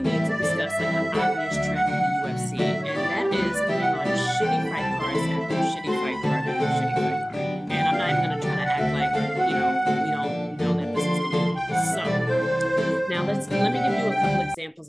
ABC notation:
X:1
M:4/4
L:1/16
Q:"Swing" 1/4=165
K:Ador
V:1 name="Accordion"
e2 d4 e6 f2 e2- | e2 f6 z4 e2 ^c2 | d2 G2 B2 d2 (3e2 f2 e2 d2 f2 | g2 b2 a2 c'2 b2 e2 g2 b2 |
c'2 b2 a2 g2 f6- f z | z4 g2 =f2 ^f2 A2 d2 f2 | e2 f2 =f2 ^f8- f2 | z8 c'6 g2 |
f2 e2 d2 c8- c2 | z4 g2 f2 e2 g6 |]
V:2 name="Steel-string acoustic guitar"
[E,G,CEA]2 z2 [E,G,CEA] z3 [E,G,CEA]2 z2 [E,G,CEA] z3 | [D,F,A,DF]2 z2 [D,F,A,DF] z3 [D,F,A,DF]2 z2 [D,F,A,DF] z3 | [G,B,EG]2 z2 [G,B,EG] z3 [G,B,EG]2 z2 [G,B,EG] z3 | [E,G,CEA]2 z2 [E,G,CEA] z [CEA]2 [E,G,CEA]2 z2 [E,G,CEA] z3 |
[D,A,CFA]2 z2 [D,A,CFA] z [CFA]2 [D,A,CFA]2 z2 [D,A,CFA] z3 | [D,F,B,DG]2 z2 [D,F,B,DG] z [B,DG]2 [D,F,B,DG]2 z2 [D,F,B,DG] z3 | [D,A,CFA]2 z2 [D,A,CFA] z [CFA]2 [D,A,CFA]2 z2 [D,A,CFA] z3 | [D,=F,_B,DA]2 z2 [D,F,B,DA] z [B,DA]2 [D,F,B,DA]2 z2 [D,F,B,DA] z3 |
[E,G,CEA]2 z2 [E,G,CEA] z [CEA]2 [E,G,CEA]2 z2 [E,G,CEA] z3 | [D,G,CDG]2 z2 [D,G,CDG] z [CDG]2 [D,G,CDG]2 z2 [D,G,CDG] z3 |]
V:3 name="Upright bass" clef=bass
A,,4 G,,4 F,,4 E,,4 | D,,4 C,,2 z2 B,,,4 A,,,4 | G,,,4 D,,4 C,,4 B,,,4 | A,,,2 z2 C,,4 D,,4 E,,4 |
D,,4 C,,4 B,,,4 A,,,4 | G,,,2 z2 F,,,4 B,,,4 C,,4 | D,,4 E,,4 F,,2 z2 A,,4 | _B,,4 G,,4 =F,,2 z2 C,,4 |
A,,,4 B,,,4 C,,4 G,,,4 | A,,,2 z2 B,,,4 C,,4 D,,4 |]